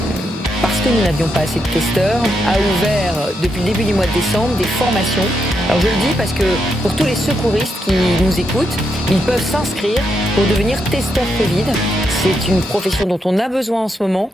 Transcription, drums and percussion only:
0.16 crash medium
0.46 kick loud
0.46 crash medium
0.76 crash medium
1.05 kick medium
1.05 crash medium
1.36 crash medium
1.65 kick loud
1.65 crash loud
1.95 crash medium
2.25 snare loud
2.25 crash medium
2.55 kick loud
2.55 crash medium
2.84 crash medium
3.15 crash medium
3.44 kick loud
3.44 crash medium
3.74 crash medium
4.03 kick loud
4.03 crash medium
4.34 crash medium
4.63 snare loud
4.63 crash medium
4.93 crash medium
5.22 crash medium
5.52 kick loud
5.52 crash medium
5.81 kick loud
5.81 crash medium
6.11 crash medium
6.41 kick loud
6.41 crash medium
6.71 crash medium
7.01 snare loud
7.01 crash medium
7.30 crash medium
7.60 crash medium
7.89 kick loud
7.89 crash medium
8.18 kick loud
8.18 crash medium
8.48 crash medium
8.78 crash medium
9.08 crash medium
9.37 snare loud
9.37 crash medium
9.67 crash medium
9.96 kick loud
9.96 crash medium
10.26 crash medium
10.56 kick loud
10.56 crash medium
10.85 crash medium
11.15 kick loud
11.15 crash medium
11.45 crash medium
11.74 snare loud
11.74 crash medium
12.03 kick loud
12.03 crash medium
12.33 crash medium
12.62 crash medium
12.92 kick loud
12.92 crash medium

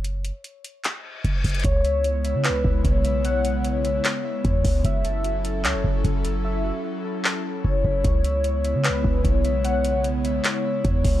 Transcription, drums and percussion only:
0.04 closed hi-hat medium
0.25 closed hi-hat medium
0.44 closed hi-hat medium
0.64 closed hi-hat medium
0.84 clap loud
0.84 closed hi-hat medium
1.25 kick loud
1.25 closed hi-hat medium
1.44 kick medium
1.44 closed hi-hat soft
1.44 open hi-hat medium
1.50 closed hi-hat medium
1.55 closed hi-hat medium
1.59 closed hi-hat medium
1.64 kick loud
1.64 closed hi-hat medium
1.85 closed hi-hat medium
2.04 closed hi-hat medium
2.25 closed hi-hat medium
2.44 clap loud
2.44 closed hi-hat medium
2.64 kick medium
2.85 kick loud
2.85 closed hi-hat medium
3.05 closed hi-hat medium
3.25 closed hi-hat medium
3.45 closed hi-hat medium
3.65 closed hi-hat medium
3.85 closed hi-hat medium
4.05 clap loud
4.05 closed hi-hat medium
4.45 kick loud
4.45 closed hi-hat medium
4.65 kick loud
4.65 open hi-hat medium
4.85 kick loud
4.85 closed hi-hat medium
5.05 closed hi-hat medium
5.24 closed hi-hat medium
5.45 closed hi-hat medium
5.65 clap loud
5.65 closed hi-hat medium
5.84 kick medium
6.05 kick loud
6.05 closed hi-hat medium
6.25 closed hi-hat medium
7.25 clap loud
7.65 kick loud
7.84 kick loud
8.04 kick loud
8.04 closed hi-hat medium
8.24 closed hi-hat medium
8.44 closed hi-hat medium
8.65 closed hi-hat medium
8.84 clap loud
8.84 closed hi-hat medium
9.04 kick medium
9.25 kick loud
9.25 closed hi-hat medium
9.45 closed hi-hat medium
9.65 closed hi-hat medium
9.85 closed hi-hat medium
10.04 closed hi-hat medium
10.25 closed hi-hat medium
10.44 clap loud
10.44 closed hi-hat medium
10.85 kick loud
10.85 closed hi-hat medium
11.05 kick loud
11.05 open hi-hat medium

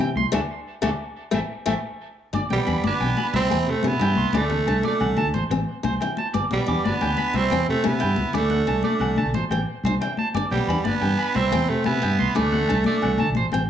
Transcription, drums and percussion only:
0.01 low agogo medium
0.17 high conga medium
0.17 low conga soft
0.25 low conga soft
0.34 muted conga medium
0.34 low agogo medium
0.84 muted conga medium
0.84 low agogo medium
1.34 muted conga loud
1.34 low agogo medium
1.66 muted conga loud
1.66 low agogo loud
2.34 muted conga medium
2.34 low agogo medium
2.50 high conga medium
2.50 low conga medium
2.67 low conga soft
2.67 low agogo medium
2.84 muted conga medium
2.84 high conga medium
3.00 low conga medium
3.00 low agogo medium
3.17 high conga medium
3.17 low agogo medium
3.34 muted conga medium
3.50 high conga medium
3.50 low conga medium
3.50 low agogo medium
3.83 muted conga medium
3.83 high conga medium
3.83 low agogo medium
3.91 low conga soft
4.00 low conga medium
4.00 low agogo medium
4.15 high conga medium
4.15 low conga soft
4.33 muted conga loud
4.33 low agogo medium
4.50 high conga medium
4.50 low conga medium
4.66 low conga soft
4.66 low agogo medium
4.83 muted conga medium
4.83 high conga medium
5.00 low conga medium
5.00 low agogo medium
5.17 high conga loud
5.17 low agogo medium
5.34 muted conga medium
5.51 high conga medium
5.51 low conga medium
5.51 low agogo medium
5.84 muted conga medium
5.84 high conga medium
5.84 low agogo medium
5.93 low conga soft
6.01 low conga medium
6.01 low agogo medium
6.17 high conga medium
6.17 low conga soft
6.34 muted conga medium
6.34 low agogo medium
6.51 high conga medium
6.51 low conga medium
6.68 low conga soft
6.68 low agogo medium
6.86 muted conga medium
6.86 high conga medium
7.01 low conga medium
7.01 low agogo medium
7.17 high conga medium
7.17 low agogo medium
7.34 muted conga medium
7.50 high conga medium
7.50 low conga medium
7.50 low agogo medium
7.84 muted conga medium
7.84 high conga medium
7.84 low agogo medium
7.93 low conga soft
8.00 low conga medium
8.00 low agogo medium
8.16 high conga medium
8.16 low conga soft
8.33 muted conga medium
8.33 low conga soft
8.33 low agogo medium
8.50 high conga medium
8.50 low conga medium
8.58 low conga soft
8.67 low conga soft
8.67 low agogo medium
8.74 low conga soft
8.83 muted conga medium
8.83 high conga medium
8.92 low conga soft
8.99 low conga medium
8.99 low agogo medium
9.16 high conga medium
9.16 low agogo medium
9.34 muted conga medium
9.51 high conga medium
9.51 low conga medium
9.51 low agogo medium
9.85 muted conga medium
9.85 high conga medium
9.85 low agogo medium
9.93 low conga soft
10.01 low conga medium
10.01 low agogo medium
10.17 high conga medium
10.35 muted conga medium
10.35 low agogo medium
10.52 high conga medium
10.52 low conga medium
10.69 low agogo medium
10.85 muted conga medium
10.85 high conga medium
11.01 low conga medium
11.01 low agogo medium
11.18 low agogo medium
11.35 muted conga medium
11.51 high conga medium
11.51 low conga medium
11.51 low agogo medium
11.84 muted conga medium
11.84 high conga medium
11.84 low agogo medium
11.94 low conga soft
12.03 low agogo medium
12.18 high conga medium
12.18 low conga soft
12.35 muted conga medium
12.35 low agogo medium
12.52 high conga medium
12.52 low conga medium
12.68 low conga soft
12.68 low agogo medium
12.84 muted conga medium
12.84 high conga medium
13.02 low conga medium
13.02 low agogo medium
13.18 high conga medium
13.18 low agogo medium
13.35 muted conga medium
13.52 high conga medium
13.52 low conga medium
13.52 low agogo medium

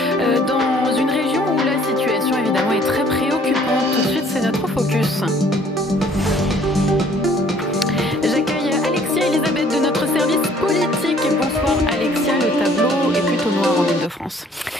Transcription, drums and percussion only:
0.11 closed hi-hat soft
0.11 shaker soft
0.24 closed hi-hat soft
0.24 shaker soft
0.36 closed hi-hat medium
0.36 shaker medium
0.49 closed hi-hat soft
0.49 shaker soft
0.60 clap loud
0.60 closed hi-hat medium
0.60 shaker soft
0.73 closed hi-hat soft
0.73 shaker soft
0.85 closed hi-hat medium
0.85 shaker medium
0.98 closed hi-hat soft
0.98 shaker soft
1.10 closed hi-hat soft
1.10 shaker soft
1.22 closed hi-hat soft
1.22 shaker soft
1.34 closed hi-hat medium
1.34 shaker medium
1.47 closed hi-hat medium
1.47 shaker soft
1.58 clap loud
1.58 closed hi-hat medium
1.58 shaker soft
1.72 closed hi-hat soft
1.72 shaker soft
1.83 closed hi-hat medium
1.83 shaker medium
1.96 closed hi-hat medium
1.96 shaker soft
2.08 closed hi-hat medium
2.08 shaker soft
2.21 closed hi-hat soft
2.21 shaker soft
2.33 closed hi-hat medium
2.33 shaker medium
2.45 closed hi-hat soft
2.45 shaker soft
2.57 clap loud
2.57 closed hi-hat medium
2.57 shaker soft
2.70 closed hi-hat soft
2.70 shaker soft
2.82 closed hi-hat medium
2.82 shaker medium
2.95 closed hi-hat medium
2.95 shaker soft
3.06 closed hi-hat medium
3.06 shaker soft
3.19 closed hi-hat soft
3.19 shaker soft
3.31 closed hi-hat medium
3.31 shaker medium
3.44 closed hi-hat soft
3.44 shaker soft
3.55 clap loud
3.55 closed hi-hat medium
3.55 shaker soft
3.68 closed hi-hat soft
3.68 shaker soft
3.80 closed hi-hat medium
3.80 shaker medium
3.93 closed hi-hat medium
3.93 shaker soft
4.05 kick loud
4.05 snare soft
4.05 closed hi-hat medium
4.18 closed hi-hat soft
4.29 open hi-hat loud
4.42 closed hi-hat medium
4.54 kick loud
4.54 snare soft
4.54 closed hi-hat medium
4.67 closed hi-hat soft
4.78 open hi-hat loud
4.91 closed hi-hat medium
5.03 kick loud
5.03 snare soft
5.03 closed hi-hat soft
5.16 closed hi-hat soft
5.28 open hi-hat loud
5.41 closed hi-hat medium
5.52 kick loud
5.52 snare soft
5.52 closed hi-hat medium
5.65 closed hi-hat soft
5.77 open hi-hat loud
5.90 closed hi-hat medium
6.01 kick loud
6.01 snare soft
6.01 closed hi-hat soft
6.14 closed hi-hat soft
6.26 open hi-hat loud
6.39 closed hi-hat soft
6.51 kick loud
6.51 snare medium
6.51 closed hi-hat medium
6.64 closed hi-hat soft
6.75 open hi-hat loud
6.88 closed hi-hat medium
7.00 kick loud
7.00 snare medium
7.00 closed hi-hat soft
7.13 closed hi-hat soft
7.24 open hi-hat loud
7.37 closed hi-hat medium
7.49 kick loud
7.49 snare medium
7.49 closed hi-hat soft
7.62 closed hi-hat soft
7.73 open hi-hat loud
7.86 closed hi-hat medium
7.98 kick loud
7.98 snare medium
7.98 closed hi-hat soft
8.11 closed hi-hat soft
8.23 open hi-hat loud
8.36 closed hi-hat soft
8.47 kick loud
8.47 snare medium
8.47 closed hi-hat medium
8.60 closed hi-hat soft
8.72 open hi-hat loud
8.85 closed hi-hat medium
8.96 kick loud
8.96 snare medium
8.96 closed hi-hat soft
9.09 closed hi-hat soft
9.21 open hi-hat loud
9.34 closed hi-hat medium
9.46 kick loud
9.46 snare medium
9.46 closed hi-hat soft
9.59 closed hi-hat soft
9.70 open hi-hat loud
9.83 closed hi-hat soft
9.95 kick loud
9.95 snare medium
9.95 closed hi-hat soft
10.08 closed hi-hat soft
10.19 open hi-hat loud
10.32 closed hi-hat soft
10.44 kick loud
10.44 snare medium
10.44 closed hi-hat soft
10.57 closed hi-hat soft
10.69 open hi-hat loud
10.81 closed hi-hat soft
10.93 kick loud
10.93 snare medium
10.93 closed hi-hat soft
11.06 closed hi-hat soft
11.18 open hi-hat loud
11.31 closed hi-hat soft
11.42 kick loud
11.42 snare medium
11.42 closed hi-hat soft
11.55 closed hi-hat soft
11.67 open hi-hat loud
11.80 closed hi-hat soft
11.91 kick loud
11.91 snare medium
11.91 closed hi-hat soft
11.91 high woodblock medium
11.91 shaker soft
12.04 closed hi-hat soft
12.04 shaker soft
12.16 snare medium
12.16 open hi-hat loud
12.16 shaker medium
12.29 closed hi-hat soft
12.29 high woodblock medium
12.29 shaker soft
12.41 kick loud
12.41 snare medium
12.41 closed hi-hat medium
12.41 shaker soft
12.54 closed hi-hat soft
12.54 shaker soft
12.65 snare medium
12.65 open hi-hat loud
12.65 shaker medium
12.78 closed hi-hat medium
12.78 shaker soft
12.90 kick loud
12.90 snare medium
12.90 closed hi-hat soft
12.90 shaker soft
13.03 closed hi-hat soft
13.03 shaker soft
13.15 snare medium
13.15 open hi-hat loud
13.15 shaker medium
13.27 closed hi-hat medium
13.27 high woodblock medium
13.27 shaker soft
13.39 kick loud
13.39 snare medium
13.39 closed hi-hat medium
13.39 shaker soft
13.52 closed hi-hat soft
13.52 shaker soft
13.64 snare medium
13.64 open hi-hat loud
13.64 shaker medium
13.77 closed hi-hat medium
13.77 shaker soft
13.88 kick loud
13.88 snare medium
13.88 closed hi-hat medium
13.88 high woodblock medium
13.88 shaker soft
14.01 closed hi-hat soft
14.01 shaker soft

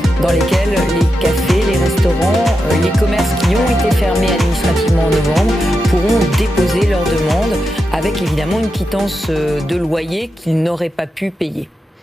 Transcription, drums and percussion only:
0.04 kick loud
0.04 closed hi-hat medium
0.28 closed hi-hat medium
0.28 open hi-hat loud
0.41 closed hi-hat soft
0.41 closed hi-hat medium
0.52 kick loud
0.52 snare loud
0.52 clap loud
0.52 closed hi-hat medium
0.65 closed hi-hat soft
0.76 snare medium
0.76 closed hi-hat medium
0.76 open hi-hat medium
0.89 closed hi-hat medium
0.89 closed hi-hat soft
1.01 kick loud
1.01 closed hi-hat medium
1.25 closed hi-hat medium
1.25 open hi-hat loud
1.37 closed hi-hat medium
1.48 kick loud
1.48 snare loud
1.48 clap loud
1.48 closed hi-hat medium
1.48 closed hi-hat loud
1.62 closed hi-hat soft
1.74 closed hi-hat medium
1.74 open hi-hat loud
1.86 closed hi-hat soft
1.97 kick loud
1.97 closed hi-hat medium
2.09 closed hi-hat medium
2.21 closed hi-hat medium
2.21 open hi-hat loud
2.34 closed hi-hat medium
2.46 kick loud
2.46 snare loud
2.46 clap loud
2.46 closed hi-hat medium
2.58 closed hi-hat soft
2.70 closed hi-hat medium
2.70 open hi-hat medium
2.83 closed hi-hat medium
2.94 kick loud
2.94 closed hi-hat medium
3.07 snare soft
3.19 clap medium
3.19 open hi-hat medium
3.19 open hi-hat loud
3.31 closed hi-hat medium
3.43 kick loud
3.43 snare loud
3.43 clap loud
3.43 closed hi-hat medium
3.55 closed hi-hat soft
3.67 snare soft
3.67 closed hi-hat medium
3.67 open hi-hat medium
3.79 closed hi-hat soft
3.79 closed hi-hat medium
3.91 kick loud
3.91 closed hi-hat medium
4.15 closed hi-hat medium
4.15 open hi-hat loud
4.28 closed hi-hat soft
4.28 closed hi-hat medium
4.40 kick loud
4.40 snare loud
4.40 clap loud
4.40 closed hi-hat medium
4.52 closed hi-hat soft
4.64 snare medium
4.64 closed hi-hat medium
4.64 open hi-hat medium
4.76 closed hi-hat soft
4.76 closed hi-hat medium
4.88 kick loud
4.88 closed hi-hat medium
5.12 closed hi-hat medium
5.12 open hi-hat loud
5.24 closed hi-hat medium
5.36 kick loud
5.36 snare loud
5.36 clap loud
5.36 closed hi-hat medium
5.49 closed hi-hat soft
5.60 closed hi-hat medium
5.60 open hi-hat loud
5.73 closed hi-hat medium
5.85 kick loud
5.85 closed hi-hat medium
5.97 closed hi-hat soft
6.09 closed hi-hat medium
6.09 open hi-hat loud
6.21 closed hi-hat medium
6.33 kick loud
6.33 snare loud
6.33 clap loud
6.33 closed hi-hat medium
6.45 closed hi-hat soft
6.57 closed hi-hat medium
6.57 open hi-hat medium
6.70 closed hi-hat medium
6.82 kick loud
6.82 closed hi-hat medium
6.93 snare soft
7.06 open hi-hat medium
7.06 open hi-hat loud
7.18 closed hi-hat medium
7.30 kick loud
7.30 snare loud
7.30 clap loud
7.30 closed hi-hat medium
7.42 closed hi-hat soft
7.54 snare medium
7.54 closed hi-hat medium
7.54 open hi-hat medium
7.66 closed hi-hat medium
7.66 closed hi-hat soft
7.78 kick loud
7.78 closed hi-hat medium
8.02 closed hi-hat medium
8.02 open hi-hat loud
8.15 closed hi-hat soft
8.15 closed hi-hat medium
8.26 kick loud
8.26 snare loud
8.26 clap loud
8.26 closed hi-hat loud
8.26 closed hi-hat medium
8.39 closed hi-hat soft
8.51 closed hi-hat medium
8.51 open hi-hat medium
8.63 closed hi-hat medium
8.75 kick loud
8.75 closed hi-hat loud
8.75 closed hi-hat medium
8.99 closed hi-hat medium
8.99 open hi-hat loud
9.12 closed hi-hat medium
9.23 kick loud
9.23 snare loud
9.23 clap loud
9.23 closed hi-hat medium
9.36 closed hi-hat soft
9.48 closed hi-hat medium
9.48 open hi-hat medium
9.60 closed hi-hat medium
9.72 kick loud
9.72 closed hi-hat medium
9.84 closed hi-hat soft
9.96 closed hi-hat medium
9.96 open hi-hat loud
10.08 closed hi-hat medium
10.20 kick loud
10.20 snare loud
10.20 clap loud
10.20 closed hi-hat medium
10.32 closed hi-hat soft
10.44 snare loud
10.44 closed hi-hat medium
10.44 open hi-hat medium
10.57 snare loud
10.57 closed hi-hat medium
10.69 kick loud
10.69 closed hi-hat medium
10.81 closed hi-hat soft
10.81 closed hi-hat medium
10.93 clap medium
10.93 open hi-hat loud
11.05 closed hi-hat medium
11.16 kick loud
11.16 clap loud
11.16 closed hi-hat medium
11.29 closed hi-hat soft
11.41 snare loud
11.41 closed hi-hat medium
11.41 open hi-hat medium
11.53 closed hi-hat medium

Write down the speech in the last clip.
dans laquelle les cafés, les restaurants, euh, les commerces qui ont été fermés administrativement en novembre pourront déposer leurs demandes avec évidemment une quittance euh, de loyer qu'ils n'auraient pas pu payer.